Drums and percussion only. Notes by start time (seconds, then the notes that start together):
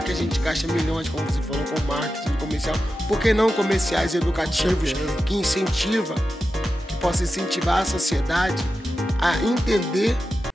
0.01 closed hi-hat
0.06 closed hi-hat, open hi-hat
0.20 snare, closed hi-hat
0.31 kick, closed hi-hat, crash, cabasa
0.45 cabasa
0.55 closed hi-hat, open hi-hat
0.69 closed hi-hat, cabasa
0.79 kick, snare, clap, closed hi-hat, cabasa
0.93 snare, cabasa
1.04 snare, closed hi-hat, open hi-hat
1.17 closed hi-hat, cabasa
1.29 kick, closed hi-hat, cabasa
1.43 cabasa
1.53 closed hi-hat, open hi-hat
1.66 closed hi-hat, cabasa
1.77 kick, snare, clap, closed hi-hat, cabasa
1.91 closed hi-hat, cabasa
1.96 closed hi-hat
2.02 closed hi-hat, open hi-hat
2.15 closed hi-hat, cabasa
2.26 kick, closed hi-hat, cabasa
2.40 open hi-hat, cabasa
2.51 kick, closed hi-hat, open hi-hat
2.64 closed hi-hat, cabasa
2.75 kick, snare, clap, closed hi-hat, cabasa
2.89 snare, cabasa
2.99 closed hi-hat, open hi-hat
3.13 closed hi-hat, cabasa
3.23 kick, clap, closed hi-hat, cabasa
3.38 cabasa
3.48 closed hi-hat, open hi-hat
3.61 closed hi-hat, cabasa
3.72 kick, snare, clap, closed hi-hat, cabasa
3.86 closed hi-hat, cabasa
3.91 closed hi-hat
3.96 closed hi-hat, open hi-hat
4.10 closed hi-hat, cabasa
4.21 kick, closed hi-hat, cabasa
4.35 cabasa
4.46 closed hi-hat, open hi-hat
4.59 closed hi-hat, cabasa
4.70 kick, snare, clap, closed hi-hat, cabasa
4.83 snare, cabasa
4.94 snare, closed hi-hat, open hi-hat
5.08 closed hi-hat, cabasa
5.18 kick, closed hi-hat, cabasa
5.33 cabasa
5.43 closed hi-hat, open hi-hat
5.57 closed hi-hat, cabasa
5.67 kick, snare, clap, closed hi-hat, cabasa
5.80 closed hi-hat, cabasa
5.87 closed hi-hat
5.92 closed hi-hat, open hi-hat
6.05 closed hi-hat, cabasa
6.17 kick, closed hi-hat, cabasa
6.30 open hi-hat, cabasa
6.41 kick, closed hi-hat, open hi-hat
6.54 closed hi-hat, cabasa
6.65 kick, snare, clap, closed hi-hat, cabasa
6.79 snare, cabasa
6.90 closed hi-hat, open hi-hat
7.03 closed hi-hat, cabasa
7.13 kick, clap, closed hi-hat, cabasa
7.28 cabasa
7.38 closed hi-hat, open hi-hat
7.52 closed hi-hat, cabasa
7.62 kick, snare, clap, closed hi-hat, cabasa
7.76 closed hi-hat, cabasa
7.82 closed hi-hat
7.87 closed hi-hat, open hi-hat
8.00 closed hi-hat, cabasa
8.12 kick, closed hi-hat, cabasa
8.26 cabasa
8.36 closed hi-hat, open hi-hat
8.49 closed hi-hat, cabasa
8.60 kick, snare, clap, closed hi-hat, cabasa
8.73 snare, cabasa
8.84 snare, closed hi-hat, open hi-hat
8.98 closed hi-hat, cabasa
9.09 kick, closed hi-hat, cabasa
9.23 cabasa
9.34 closed hi-hat, open hi-hat
9.47 closed hi-hat, cabasa
9.57 kick, snare, clap, closed hi-hat, cabasa
9.71 closed hi-hat, cabasa
9.77 closed hi-hat
9.82 closed hi-hat, open hi-hat
9.95 closed hi-hat, cabasa
10.06 kick, closed hi-hat, cabasa
10.20 open hi-hat, cabasa
10.31 kick, closed hi-hat, open hi-hat
10.44 closed hi-hat, cabasa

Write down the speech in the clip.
que a gente gasta milhões, como você falou, com marketing comercial, por que não comerciais educativos que incentiva, que possa incentivar a sociedade a entender